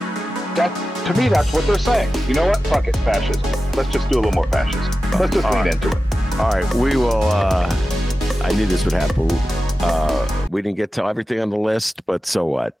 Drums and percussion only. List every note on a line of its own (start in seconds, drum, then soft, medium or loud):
1.06 high tom medium
1.15 mid tom medium
1.25 mid tom medium
1.35 kick loud
1.35 closed hi-hat medium
1.35 crash loud
1.55 closed hi-hat medium
1.75 closed hi-hat medium
1.94 cross-stick medium
1.94 open hi-hat medium
2.14 snare loud
2.14 closed hi-hat medium
2.34 closed hi-hat medium
2.54 closed hi-hat medium
2.74 kick loud
2.74 cross-stick medium
2.74 closed hi-hat medium
2.94 kick loud
2.94 closed hi-hat medium
3.14 closed hi-hat medium
3.34 closed hi-hat medium
3.53 cross-stick medium
3.53 open hi-hat medium
3.73 snare loud
3.73 closed hi-hat medium
3.93 closed hi-hat medium
4.13 closed hi-hat medium
4.23 kick medium
4.23 cross-stick medium
4.33 kick loud
4.33 closed hi-hat medium
4.43 cross-stick medium
4.53 kick loud
4.53 closed hi-hat medium
4.73 closed hi-hat medium
4.92 closed hi-hat medium
5.12 cross-stick medium
5.12 open hi-hat medium
5.32 snare loud
5.32 closed hi-hat medium
5.52 closed hi-hat medium
5.72 closed hi-hat medium
5.92 kick loud
5.92 cross-stick medium
5.92 closed hi-hat medium
6.12 kick loud
6.12 closed hi-hat medium
6.32 closed hi-hat medium
6.42 kick medium
6.51 closed hi-hat medium
6.71 cross-stick medium
6.71 open hi-hat medium
6.91 snare loud
6.91 closed hi-hat medium
7.11 closed hi-hat medium
7.31 closed hi-hat medium
7.41 kick medium
7.41 cross-stick medium
7.51 kick loud
7.51 closed hi-hat medium
7.61 cross-stick medium
7.71 kick loud
7.71 closed hi-hat medium
7.71 ride soft
7.91 closed hi-hat medium
8.10 closed hi-hat medium
8.30 cross-stick medium
8.30 open hi-hat medium
8.50 snare loud
8.50 closed hi-hat medium
8.50 ride soft
8.70 closed hi-hat medium
8.90 closed hi-hat medium
9.10 kick loud
9.10 cross-stick medium
9.10 closed hi-hat medium
9.30 kick loud
9.30 closed hi-hat medium
9.30 ride soft
9.49 closed hi-hat medium
9.69 closed hi-hat medium
9.89 cross-stick medium
9.89 open hi-hat loud
10.09 snare loud
10.09 closed hi-hat medium
10.09 ride soft
10.29 closed hi-hat medium